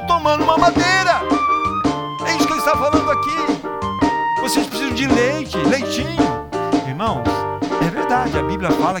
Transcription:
0.00 0.17 F2 medium
0.00 0.13 D5 loud
0.00 0.21 G5 medium
0.00 0.17 A#5 medium
0.21 0.50 F1 medium
0.21 0.54 G5 medium
0.21 0.55 A5 medium
0.38 0.61 F4 medium
0.38 0.61 A4 medium
0.38 0.62 C5 medium
0.38 snare medium
0.56 0.64 C#2 medium
0.56 0.74 F5 medium
0.56 0.64 A#5 medium
0.56 snare medium
0.67 snare medium
0.75 1.04 C2 loud
0.75 1.02 D#4 medium
0.75 1.02 G4 medium
0.75 1.02 C5 medium
0.75 1.34 C6 loud
0.75 kick loud
0.75 snare loud
0.75 crash loud
1.10 1.54 D#2 medium
1.10 closed hi-hat medium
1.20 1.30 D#4 medium
1.20 1.30 G4 medium
1.20 1.30 C5 medium
1.30 1.68 D6 loud
1.30 snare loud
1.30 closed hi-hat medium
1.47 1.70 D#4 medium
1.47 1.70 G4 medium
1.47 1.70 A#4 medium
1.64 1.80 G2 medium
1.64 1.84 D#6 loud
1.64 kick medium
1.64 closed hi-hat medium
1.84 2.12 D3 loud
1.84 2.02 D4 medium
1.84 2.02 F4 medium
1.84 2.02 A4 medium
1.84 2.40 C6 loud
1.84 kick loud
1.84 snare loud
1.84 closed hi-hat loud
2.18 2.49 A1 medium
2.18 2.34 D4 medium
2.18 2.34 F4 medium
2.18 2.35 A4 medium
2.18 closed hi-hat medium
2.38 2.92 D6 medium
2.38 snare loud
2.38 closed hi-hat loud
2.56 2.78 D4 medium
2.56 2.79 F4 medium
2.56 2.79 A4 medium
2.73 2.82 A1 medium
2.73 kick medium
2.73 snare soft
2.73 closed hi-hat medium
2.83 2.91 G#1 medium
2.92 3.21 G1 loud
2.92 3.19 D4 medium
2.92 3.19 G4 medium
2.92 3.20 A#4 medium
2.92 3.44 D6 medium
2.92 kick loud
2.92 snare loud
2.92 closed hi-hat loud
3.28 3.72 A#1 medium
3.28 closed hi-hat medium
3.37 3.47 D4 medium
3.37 3.47 G4 medium
3.37 3.47 A#4 medium
3.47 snare medium
3.47 closed hi-hat medium
3.63 3.86 D4 medium
3.63 3.87 G4 medium
3.63 3.87 A#4 medium
3.81 3.97 G2 medium
3.81 4.03 C6 loud
3.81 kick medium
3.81 closed hi-hat medium
4.00 4.29 D#3 medium
4.00 4.18 D#4 medium
4.00 4.19 G4 medium
4.00 4.19 A#4 medium
4.00 4.55 A#5 loud
4.00 kick loud
4.00 snare loud
4.00 closed hi-hat loud
4.36 4.66 A#1 medium
4.36 4.51 D#4 medium
4.36 4.51 G4 medium
4.36 4.51 A#4 medium
4.36 closed hi-hat medium
4.46 closed hi-hat medium
4.56 snare loud
4.56 closed hi-hat loud
4.73 4.95 D#4 medium
4.73 4.95 G4 medium
4.73 4.96 A#4 medium
4.90 4.98 A#1 medium
4.90 kick medium
4.90 closed hi-hat medium
5.00 5.08 C#2 medium
5.08 5.38 C2 loud
5.08 5.36 D#4 medium
5.08 5.36 G4 medium
5.08 5.36 C5 loud
5.08 kick loud
5.08 snare loud
5.08 closed hi-hat loud
5.45 5.60 D#2 medium
5.45 closed hi-hat medium
5.53 5.63 D#4 loud
5.53 5.63 G4 medium
5.53 5.64 C5 loud
5.64 5.92 G2 medium
5.64 snare loud
5.64 closed hi-hat medium
5.80 6.03 D#4 medium
5.80 6.04 G4 medium
5.80 6.04 D5 loud
5.98 6.18 C2 medium
5.98 kick medium
5.98 closed hi-hat medium
6.17 6.46 D2 loud
6.17 6.35 D4 medium
6.17 6.35 F4 medium
6.17 6.36 A4 loud
6.17 kick loud
6.17 snare loud
6.17 closed hi-hat loud
6.52 6.82 A1 medium
6.52 6.67 D4 medium
6.52 6.67 F4 medium
6.52 6.67 G4 loud
6.52 closed hi-hat medium
6.72 snare loud
6.72 closed hi-hat loud
6.90 7.06 G5 medium
7.06 7.14 C2 medium
7.06 7.16 A4 medium
7.06 7.16 F5 medium
7.06 kick loud
7.06 closed hi-hat medium
7.17 7.24 G#1 medium
7.17 7.42 F4 medium
7.17 7.42 D5 medium
7.25 7.62 G1 loud
7.25 7.52 D4 loud
7.25 7.52 G4 medium
7.25 7.53 A#4 loud
7.25 kick loud
7.25 snare medium
7.62 8.05 A#1 medium
7.62 snare medium
7.70 7.80 D4 loud
7.70 7.80 G4 medium
7.70 7.81 A#4 loud
7.70 snare medium
7.80 snare medium
7.97 8.19 D4 loud
7.97 8.20 G4 medium
7.97 8.20 A#4 loud
8.15 8.30 D2 loud
8.25 snare medium
8.32 8.62 D#2 loud
8.32 8.51 D#4 medium
8.32 8.51 G4 medium
8.32 8.52 A#4 loud
8.32 kick loud
8.68 8.84 A#1 loud
8.68 8.83 D#4 medium
8.68 8.83 G4 medium
8.68 8.83 A#4 loud
8.68 snare loud
8.79 snare medium
8.88 8.92 D2 medium
8.88 8.92 F#5 medium

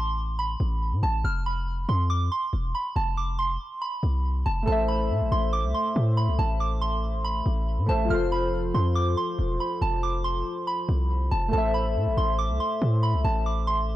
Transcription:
0.00 0.56 A1 loud
0.00 0.36 C6 loud
0.39 0.99 B5 medium
0.60 0.94 A1 loud
0.92 1.02 A2 loud
1.03 1.23 A1 loud
1.03 1.22 A5 medium
1.24 1.86 F1 loud
1.24 1.44 F6 medium
1.46 1.86 B5 medium
1.89 2.30 F2 loud
1.89 2.08 C6 medium
2.10 2.29 D6 loud
2.32 2.72 C6 medium
2.53 2.74 E1 loud
2.75 2.94 B5 medium
2.96 3.58 F1 loud
2.96 3.15 A5 medium
3.17 3.36 D6 medium
3.39 3.79 C6 medium
3.82 4.42 B5 medium
4.03 4.44 C2 loud
4.46 4.66 F1 loud
4.46 4.65 A5 medium
4.63 7.82 A3 medium
4.63 7.84 A4 medium
4.67 5.12 A1 loud
4.67 7.85 C5 medium
4.67 4.86 A5 medium
4.72 7.87 E5 medium
4.88 5.29 B5 medium
5.10 5.22 A2 loud
5.21 5.31 A1 loud
5.32 5.65 A1 loud
5.32 5.51 C6 medium
5.53 5.72 D6 medium
5.64 5.74 C2 loud
5.74 6.15 C6 medium
5.96 6.29 A2 loud
6.17 6.36 B5 medium
6.28 6.38 C2 loud
6.39 7.42 A1 loud
6.39 6.58 A5 medium
6.60 6.79 D6 medium
6.81 7.22 C6 medium
7.25 7.85 B5 medium
7.46 7.79 A1 loud
7.78 7.88 A2 loud
7.86 8.09 A1 loud
7.86 8.09 A3 medium
7.86 8.10 A4 soft
7.86 8.10 C5 soft
7.86 8.08 A5 medium
7.91 8.11 E5 medium
8.05 11.46 F3 medium
8.05 11.48 F4 medium
8.10 8.72 F1 loud
8.10 11.50 A4 medium
8.10 8.29 F6 medium
8.14 11.51 C5 medium
8.32 8.72 B5 medium
8.74 9.16 F2 loud
8.74 8.93 C6 medium
8.95 9.15 D6 loud
9.17 9.58 C6 medium
9.39 9.59 E1 loud
9.60 9.79 B5 medium
9.81 10.43 F1 loud
9.81 10.01 A5 medium
10.03 10.22 D6 medium
10.24 10.65 C6 medium
10.67 11.28 B5 medium
10.89 11.30 C2 loud
11.31 11.52 F1 loud
11.31 11.51 A5 medium
11.48 13.95 A3 medium
11.48 13.95 A4 medium
11.53 11.97 A1 loud
11.53 13.95 C5 medium
11.53 11.72 A5 medium
11.58 13.95 E5 medium
11.74 12.15 B5 medium
11.96 12.08 A2 loud
12.07 12.17 A1 loud
12.17 12.51 A1 loud
12.17 12.37 C6 medium
12.39 12.58 D6 medium
12.49 12.60 C2 loud
12.60 13.00 C6 medium
12.82 13.15 A2 loud
13.03 13.22 B5 medium
13.14 13.24 C2 loud
13.24 13.95 A1 loud
13.24 13.44 A5 medium
13.46 13.65 D6 medium
13.67 13.95 C6 loud

